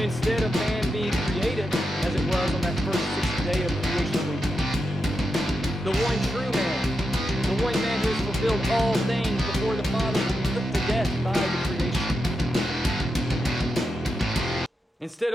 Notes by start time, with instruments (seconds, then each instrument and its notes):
Already playing: picked electric bass E1, distorted electric guitar E2 B2
0.23 picked electric bass E1, distorted electric guitar E2 B2, kick, ride
0.38 picked electric bass E1, distorted electric guitar E2 B2, kick
0.52 picked electric bass F1, distorted electric guitar F2 C3, snare, ride
0.67 picked electric bass E1, distorted electric guitar E2 B2, kick
0.82 picked electric bass E1, distorted electric guitar E2 B2, kick, ride
1.12 picked electric bass G1, distorted electric guitar G2 D3, kick, ride
1.26 picked electric bass G1, distorted electric guitar G2 D3, kick
1.41 picked electric bass G1, distorted electric guitar G2 D3, kick, ride
1.71 picked electric bass G1, distorted electric guitar G2 D3 G3, snare, ride
2.02 picked electric bass G1, distorted electric guitar G2 D3, kick, ride
2.17 picked electric bass G1, distorted electric guitar G2 D3, kick
2.32 picked electric bass C2, distorted electric guitar C3 G3, kick, ride
2.47 picked electric bass G1, distorted electric guitar G2 D3, kick
2.63 picked electric bass G1, distorted electric guitar G2 D3, kick, ride
2.76 picked electric bass G1, distorted electric guitar G2 D3, kick
2.92 picked electric bass G1, distorted electric guitar G2 D3 G3, snare, ride
3.23 picked electric bass A1, distorted electric guitar A2 E3, kick, ride
3.38 picked electric bass G1, distorted electric guitar G2 D3, kick
3.53 picked electric bass G1, distorted electric guitar G2 D3, kick, ride
3.69 picked electric bass G1, distorted electric guitar G2 D3, kick
3.83 picked electric bass G1, distorted electric guitar G2 D3, kick, ride
3.98 picked electric bass G1, distorted electric guitar G2 D3, kick
4.13 picked electric bass G1, distorted electric guitar G2 D3, snare, ride
4.43 picked electric bass G1, distorted electric guitar G2 D3, kick, ride
4.58 picked electric bass C2, distorted electric guitar C3 G3, kick
4.74 picked electric bass G1, distorted electric guitar G2 D3, kick, ride
5.04 picked electric bass G1, distorted electric guitar G2 D3, kick, ride
5.19 picked electric bass G1, distorted electric guitar G2 D3, kick
5.33 picked electric bass G1, distorted electric guitar G2 D3, snare, ride
5.49 picked electric bass G1, distorted electric guitar G2 D3, kick
5.64 picked electric bass G1, distorted electric guitar G2 D3, kick, ride
5.94 picked electric bass C2, distorted electric guitar C3 G3, kick, crash
6.08 picked electric bass C2, distorted electric guitar C3 G3, kick
6.23 picked electric bass C2, distorted electric guitar C3 G3, kick, ride
6.53 picked electric bass C2, distorted electric guitar C3 G3 C4, snare, ride
6.84 picked electric bass C2, distorted electric guitar C3 G3, kick, ride
6.98 picked electric bass C2, distorted electric guitar C3 G3, kick
7.13 picked electric bass E2, distorted electric guitar E3 B3, kick, ride
7.29 picked electric bass C2, distorted electric guitar C3 G3, kick
7.43 picked electric bass C2, distorted electric guitar C3 G3, kick, ride
7.58 picked electric bass C2, distorted electric guitar C3 G3, kick
7.73 picked electric bass C2, distorted electric guitar C3 G3 C4, snare, ride
8.03 picked electric bass D2, distorted electric guitar D3 A3, kick, ride
8.19 picked electric bass C2, distorted electric guitar C3 G3, kick
8.33 picked electric bass C2, distorted electric guitar C3 G3, kick, ride
8.49 picked electric bass C2, distorted electric guitar C3 G3, kick
8.63 picked electric bass C2, distorted electric guitar C3 G3, kick, ride
8.78 picked electric bass C2, distorted electric guitar C3 G3, kick
8.93 picked electric bass C2, distorted electric guitar C3 G3, snare, ride
9.24 picked electric bass C2, distorted electric guitar C3 G3, kick, ride
9.39 picked electric bass E2, distorted electric guitar E3 B3, kick
9.54 picked electric bass C2, distorted electric guitar C3 G3, kick, ride
9.85 picked electric bass C2, distorted electric guitar C3 G3, kick, ride
10.00 picked electric bass C2, distorted electric guitar C3 G3, kick
10.14 picked electric bass C2, distorted electric guitar C3 G3, snare, ride
10.29 picked electric bass C2, distorted electric guitar C3 G3, kick
10.44 picked electric bass C2, distorted electric guitar C3 G3, kick, ride
10.74 picked electric bass E1, distorted electric guitar E2 B2, kick, ride
10.90 picked electric bass E1, distorted electric guitar E2 B2, kick
11.04 picked electric bass E1, distorted electric guitar E2 B2, kick, ride
11.34 picked electric bass F1, distorted electric guitar F2 C3 F3, snare, ride
11.65 picked electric bass E1, distorted electric guitar E2 B2, kick, ride
11.80 picked electric bass E1, distorted electric guitar E2 B2, kick
11.95 picked electric bass A1, distorted electric guitar A2 E3, kick, ride
12.10 picked electric bass E1, distorted electric guitar E2 B2, kick
12.24 picked electric bass E1, distorted electric guitar E2 B2, kick, ride
12.39 picked electric bass E1, distorted electric guitar E2 B2, kick
12.54 picked electric bass E1, distorted electric guitar E2 B2 E3, snare, ride
12.85 picked electric bass G1, distorted electric guitar G2 D3, kick, ride
13.00 picked electric bass E1, distorted electric guitar E2 B2, kick
13.15 picked electric bass E1, distorted electric guitar E2 B2, kick, ride
13.30 picked electric bass E1, distorted electric guitar E2 B2, kick
13.45 picked electric bass E1, distorted electric guitar E2 B2, kick, ride
13.60 picked electric bass E1, distorted electric guitar E2 B2, kick
13.76 picked electric bass E1, distorted electric guitar E2 B2, snare, ride
14.06 picked electric bass E1, distorted electric guitar E2 B2, kick, ride
14.20 picked electric bass A1, distorted electric guitar A2 E3, kick
14.34 picked electric bass F1, distorted electric guitar F2 C3 F3, kick, ride